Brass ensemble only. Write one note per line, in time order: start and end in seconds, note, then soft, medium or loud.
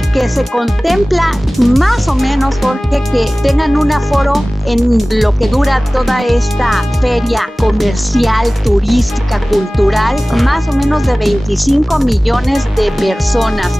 0.00 0.44 G#3 medium
0.00 0.44 D#4 medium
0.00 0.44 G#4 loud
0.46 0.65 G#3 medium
0.46 0.66 D#4 medium
0.46 0.66 G#4 medium
0.68 0.77 G#3 medium
0.68 0.77 D#4 medium
0.68 0.77 G#4 loud
2.19 2.25 G#3 loud
2.19 2.25 D#4 medium
2.19 2.25 G#4 loud
2.41 3.89 G#3 medium
2.41 3.89 D#4 medium
2.41 3.89 G#4 loud
3.92 4.11 G#3 medium
3.92 4.11 D#4 medium
3.92 4.11 G#4 medium
4.13 4.23 G#3 medium
4.13 4.23 D#4 medium
4.13 4.23 G#4 loud
5.64 5.70 G#3 loud
5.64 5.70 D#4 medium
5.64 5.70 G#4 loud
5.86 7.35 G#3 medium
5.86 7.34 D#4 medium
5.86 7.34 G#4 loud
7.37 7.56 G#3 medium
7.37 7.56 D#4 medium
7.37 7.56 G#4 medium
7.59 7.68 G#3 medium
7.59 7.68 D#4 medium
7.59 7.68 G#4 loud
8.13 8.18 G#3 loud
8.13 8.18 D#4 medium
8.13 8.18 G#4 loud
9.10 9.16 G#3 loud
9.10 9.16 D#4 medium
9.10 9.16 G#4 loud
9.31 10.80 G#3 medium
9.31 10.80 D#4 medium
9.31 10.80 G#4 loud
10.82 11.01 G#3 medium
10.82 11.01 D#4 medium
10.82 11.01 G#4 medium
11.04 11.13 G#3 medium
11.04 11.13 D#4 medium
11.04 11.13 G#4 loud
12.55 12.61 G#3 loud
12.55 12.61 D#4 medium
12.55 12.61 G#4 loud
12.77 13.79 G#3 medium
12.77 13.79 D#4 medium
12.77 13.79 G#4 loud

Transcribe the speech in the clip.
que se contempla más o menos, Jorge, que tengan un aforo en lo que dura toda esta feria comercial, turística, cultural, Ajá. más o menos de 25 millones de personas.